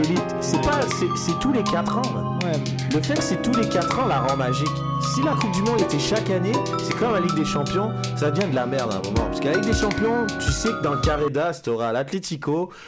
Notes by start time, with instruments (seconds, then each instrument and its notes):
Already playing: ambient pad D#2 A#2 F#3 D#4 C#5
0.04 closed hi-hat
0.16 ambient pad F2 C3 G#3 D#5 G5, grand piano F3 C4 G4 G#4 D#5, closed hi-hat
0.53 grand piano F3 C4 G4 G#4 D#5, synth bell A#5, closed hi-hat
0.63 closed hi-hat
0.73 synth bell D#6, closed hi-hat
0.82 closed hi-hat
0.91 synth bell D6, finger snap, closed hi-hat
1.10 synth bell D6
1.29 closed hi-hat
1.66 synth bell C6, closed hi-hat
2.04 closed hi-hat
2.41 finger snap, closed hi-hat
2.54 closed hi-hat
2.66 closed hi-hat
2.79 closed hi-hat
2.91 closed hi-hat
3.04 closed hi-hat
3.16 ambient pad C#2 C#3 E3 B3 C#5, grand piano C#3 B3 D#4 E4 C#5, closed hi-hat
3.53 grand piano C#3 B3 D#4 E4 C#5, synth bell E6, closed hi-hat
3.63 closed hi-hat
3.72 closed hi-hat
3.82 synth bell E6, closed hi-hat
3.91 synth bell D#6, finger snap, closed hi-hat
4.29 synth bell D#6, closed hi-hat
4.66 synth bell C#6, closed hi-hat
5.04 synth bell D#6, closed hi-hat
5.14 synth bell C#6
5.23 synth bell B5
5.32 synth bell C#6
5.41 synth bell A5, finger snap, closed hi-hat
5.54 closed hi-hat
5.66 closed hi-hat
5.78 ambient pad E2 B2 G3 D5 F#5, grand piano E3 B3 F#4 G4 D5, closed hi-hat
5.91 closed hi-hat
6.04 closed hi-hat
6.16 closed hi-hat
6.53 grand piano E3 B3 F#4 G4 D5, synth bell B5, closed hi-hat
6.66 closed hi-hat
6.73 synth bell E6
6.79 closed hi-hat
6.91 synth bell D6, finger snap, closed hi-hat
7.29 synth bell E6, closed hi-hat
7.66 closed hi-hat
8.04 closed hi-hat
8.41 finger snap, closed hi-hat
8.79 closed hi-hat
8.91 closed hi-hat
9.04 closed hi-hat
9.15 ambient pad D#2 A#2 F#3 D#4 C#5, grand piano D#3 C#4 F4 F#4 D#5, kick, closed hi-hat
9.53 grand piano D#3 C#4 F4 F#4 D#5, synth bell F#6, closed hi-hat
9.63 closed hi-hat
9.72 kick, closed hi-hat
9.82 closed hi-hat
9.91 finger snap, closed hi-hat
10.29 closed hi-hat
10.47 synth bell F6, kick
10.66 synth bell D#6, closed hi-hat
11.04 synth bell C#6, kick, closed hi-hat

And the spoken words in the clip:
l'élite. C'est Ouais, pas, c'est, c'est tous les 4 ans, man. Ouais, Le fait que c'est tous les 4 ans la rend magique. Si la Coupe du Monde était chaque année, c'est comme la Ligue des Champions, ça devient de la merde à un moment. Parce que la Ligue des Champions, tu sais que dans le carré d'as, t'auras l'Atlético,